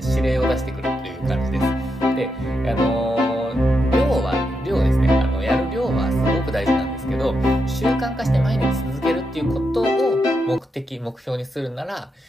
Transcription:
X:1
M:3/4
L:1/16
Q:1/4=153
K:C
V:1 name="Violin section"
z4 G4 G4 | z4 G4 G4 | z4 A4 A4 | z4 A4 A4 |
z4 G4 G4 | z4 G4 G4 | z4 G4 G4 | z4 G4 G4 |
z4 g4 g4 |]
V:2 name="Clarinet"
z12 | z12 | z12 | z12 |
z12 | z12 | z12 | z8 E3 D |
E3 F G4 E4 |]
V:3 name="Violin section"
z4 E4 E4 | z4 E4 E4 | z4 F4 F4 | z4 F4 F4 |
z4 E4 E4 | z4 E4 E4 | z4 E4 E4 | z4 E4 E4 |
z4 e4 e4 |]
V:4 name="Viola section"
z4 C4 C4 | z4 C4 C4 | z4 C4 C4 | z4 C4 C4 |
z4 C4 C4 | z4 C4 C4 | z4 C4 C4 | z4 C4 C4 |
z4 C4 C4 |]
V:5 name="Cello section" clef=bass
C,4 z8 | C,4 z8 | C,4 z8 | C,4 z8 |
C,4 z8 | C,4 z8 | C,4 z8 | C,4 z8 |
C,4 z8 |]
V:6 name="Double bass section" clef=bass
C,,4 z8 | C,,4 z8 | C,,4 z8 | C,,4 z8 |
C,,4 z8 | C,,4 z8 | C,,4 z8 | C,,4 z8 |
C,,4 z8 |]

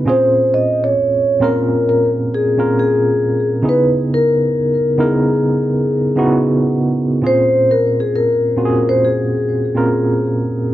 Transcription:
X:1
M:4/4
L:1/16
Q:"Swing 16ths" 1/4=67
K:Bbm
V:1 name="Vibraphone"
c2 e d3 B2 B2 A2 A3 z | _c2 B4 A8 z2 | c2 B A B3 c A6 z2 |]
V:2 name="Tine electric piano"
[B,,CDFA]4 z2 [B,,CDFB]3 z2 [B,,CDFB]3 z2 | [D,_CE_FA]4 z2 [D,CEFB]3 z2 [D,CEFG]3 z2 | [B,,CDFA]4 z2 [B,,CDFGA]3 z2 [B,,CDFB]3 z2 |]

